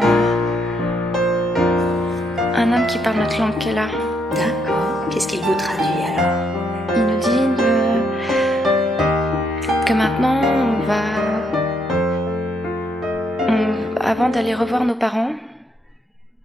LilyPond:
<<
  \new Staff \with { instrumentName = "Grand piano" } { \time 4/4 \key bes \lydian \tempo 4 = 81 << { bes'4 r8 c''8 bes'4 f''8 e''8 | \key ees \lydian ees''4 bes'8 c''8 bes'4 a''8 g''8 | f''4 c''8 d''8 c''4 c''8 d''8 | ees''4 g''4 f''4 ees''8 d''8 |
c''4. ees''8 f''4. r8 | } \\ { <d' f'>2 <d' f'>2 | g'2 g'2 | c''2 g'2 | g'2 bes'2 |
a'2 a'2 | } >> }
  \new Staff \with { instrumentName = "Grand piano" } { \clef bass \time 4/4 \key bes \lydian <bes,, bes,>4 <f bes d'>4 f,4 <f bes d'>4 | \key ees \lydian ees,8 ees8 bes8 ees8 g8 ees8 g8 ees8 | f,8 g8 f'8 g8 c'8 g8 c'8 g8 | ees,8 ees8 bes8 ees8 g8 ees8 g8 ees8 |
f,8 a8 f'8 a8 c'8 a8 c'8 a8 | }
>>